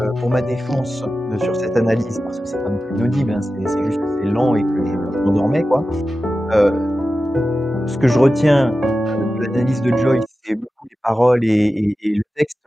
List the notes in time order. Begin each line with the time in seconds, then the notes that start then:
Already playing: B2
0.31 B3 D5
0.69 C#4
1.06 F#4
1.41 F#3 C#5
1.79 B3
2.15 C#4
2.53 F#4 B4
2.90 G2
3.29 B3
3.65 D4 A4
4.02 F#4
4.40 D3 G4
4.79 B3
5.14 D4 B4
5.52 F#4
5.88 E2
6.23 G3 A4
6.62 D4
6.98 E4
7.35 B2 B4
7.74 G3
8.10 D4 D5
8.46 E4
8.83 A2 C#5
9.18 G3
9.55 C#4
9.92 E4 C#5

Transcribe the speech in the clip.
pour ma défense sur cette analyse, parce que c'est pas non plus inaudible, hein, c'est juste que c'est lent et que je, m'endormais, quoi. Ce que je retiens de l'analyse de Joyce, c'est beaucoup les paroles et, le texte.